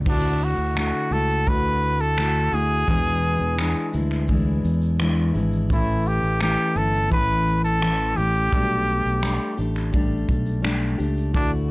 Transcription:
0.05 D2 D3 A3 D4 E4 F#4, kick, crash
0.41 F#4, shaker
0.58 D2
0.76 D3 A3 E4 F#4, finger snap, shaker
1.11 C#2 A3 E4 F#4 A4, shaker
1.30 shaker
1.46 D2 D3 A3 E4 F#4 B4, kick, shaker
1.83 shaker
2.00 A4, shaker
2.17 D3 A3 E4 F#4, finger snap, shaker
2.52 D2 A3 E4 F#4 G#4, shaker
2.87 E2 B2 E3 G#3 D4 E4, kick, shaker
3.23 shaker
3.41 E2
3.57 E3 G#3 D4 E4, finger snap, shaker
3.93 D2 E3 G#3 D4 E4, shaker
4.11 finger snap, shaker
4.28 E3 G#3 D4 E4, kick, shaker
4.65 E2, shaker
4.82 shaker
4.99 E3 G#3 D4 E4, finger snap, shaker
5.34 G#1 E3 G#3 D4 E4, shaker
5.52 shaker
5.70 A1 A2 E3 A3 C#4 E4, kick, shaker
6.06 G4, shaker
6.23 A1, shaker
6.41 E3 A3 C#4 E4 G4, finger snap, shaker
6.75 G1 A3 C#4 E4 A4, shaker
6.94 shaker
7.10 A1 E3 A3 C#4 E4 B4, kick, shaker
7.47 shaker
7.64 A4, shaker
7.81 E3 A3 C#4 E4, finger snap, shaker
8.16 A1 A3 C#4 E4 G4, shaker
8.35 shaker
8.52 B1 B2 G3 A3 D4 G4, kick, shaker
8.88 shaker
9.05 B1, shaker
9.23 G3 A3 D4 G4, finger snap, shaker
9.57 A1 A3 D4 G4, shaker
9.76 finger snap, shaker
9.92 G3 A3 D4 G4, kick, shaker
10.29 B1, kick, shaker
10.46 shaker
10.62 G3 A3 D4 G4, finger snap, shaker
10.98 C#2 A3 D4 G4, shaker
11.17 shaker
11.33 D2 D3 A3 D4 E4 F#4, kick, shaker

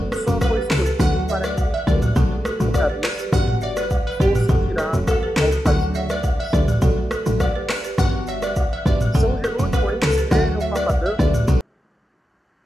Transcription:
Already playing: F#1
0.12 F#4 A4, cross-stick, high agogo, shaker
0.27 E1 F#3 A3 C#4 F#4, shaker
0.41 B4, kick, cross-stick, high agogo, low woodblock, shaker
0.57 G4 B4
0.70 C#2 A4, cross-stick, clap, open hi-hat, high agogo, shaker
0.86 G4 B4, shaker
0.99 D2 F#3 A3 D4 F#4 F#5, kick, cross-stick, high agogo, shaker
1.28 C#5 E5, shaker
1.43 B4 D5, cross-stick, high agogo, shaker
1.57 kick, low woodblock, shaker
1.74 E5, high agogo
1.87 D2 F#3 A3 D4 F#4 G4 B4 D5, kick, shaker
2.02 mid tom, high agogo, shaker
2.16 B1 F#3 A3 D4 F#4 A4, kick, shaker
2.45 F#4 A4, cross-stick, high agogo, shaker
2.60 A1 F#3 A3 D4 F#4, shaker
2.74 D5, kick, cross-stick, high agogo, low woodblock, shaker
2.90 G4 B4
3.04 cross-stick, clap, open hi-hat, high agogo, shaker
3.19 G4 B4, shaker
3.32 G1 G3 B3 D4 F#4 F#5, kick, cross-stick, high agogo, shaker
3.48 mid tom
3.61 C#5 D5 E5, shaker
3.76 B4 D5, cross-stick, high agogo, shaker
3.90 kick, low woodblock, shaker
4.07 B4, high agogo
4.19 G1 G3 B3 D4 F#4 G4 B4, kick, shaker
4.35 mid tom, high agogo, shaker
4.49 F#1 F#3 A3 C#4 F#4 A4, kick, shaker
4.78 A4 C#5, cross-stick, high agogo, shaker
4.93 E1 F#3 A3 C#4 F#4, shaker
5.07 A4, kick, cross-stick, high agogo, low woodblock, shaker
5.23 G4 B4
5.36 C#2 A4, cross-stick, clap, open hi-hat, high agogo, shaker
5.52 F#4 A4, shaker
5.65 D2 F#3 A3 D4 F#4 F#5, kick, cross-stick, high agogo, shaker
5.95 C#5 E5, shaker
6.10 B4 D5, cross-stick, high agogo, shaker
6.23 kick, low woodblock, shaker
6.40 E5, high agogo
6.53 D2 F#3 A3 D4 F#4 G4 B4 D5, kick, shaker
6.68 mid tom, high agogo, shaker
6.82 B1 F#3 A3 D4 F#4 A4, kick, shaker
7.11 F#4 A4, cross-stick, high agogo, shaker
7.26 A1 F#3 A3 D4 F#4, shaker
7.40 D5, kick, cross-stick, high agogo, low woodblock, shaker
7.56 G4 B4
7.69 cross-stick, clap, open hi-hat, high agogo, shaker
7.84 G4 B4, shaker
7.98 G1 G3 B3 D4 F#4 F#5, kick, cross-stick, high agogo, shaker
8.27 C#5 E5, shaker
8.42 B4 D5, cross-stick, high agogo, shaker
8.56 kick, low woodblock, shaker
8.73 E5, high agogo
8.85 G1 G3 B3 D4 F#4 G4 B4 D5, kick, shaker
9.01 mid tom, high agogo, shaker
9.14 F#1 F#3 A3 C#4 F#4 A4, kick, shaker
9.44 F#4 A4, cross-stick, high agogo, shaker
9.59 E1 F#3 A3 C#4 F#4, shaker
9.73 B4, kick, cross-stick, high agogo, low woodblock, shaker
9.89 G4 B4
10.02 C#2 A4, cross-stick, clap, open hi-hat, high agogo, shaker
10.17 G4 B4, shaker
10.31 D2 F#3 A3 D4 F#4 F#5, kick, cross-stick, high agogo, shaker
10.60 C#5 E5, shaker
10.75 B4 D5, cross-stick, high agogo, shaker
10.89 kick, low woodblock, shaker
11.06 E5, high agogo
11.18 D2 F#3 A3 D4 F#4 G4 B4 D5, kick, shaker
11.34 mid tom, high agogo, shaker
11.47 B1 F#3 A3 D4 F#4 A4, kick, shaker

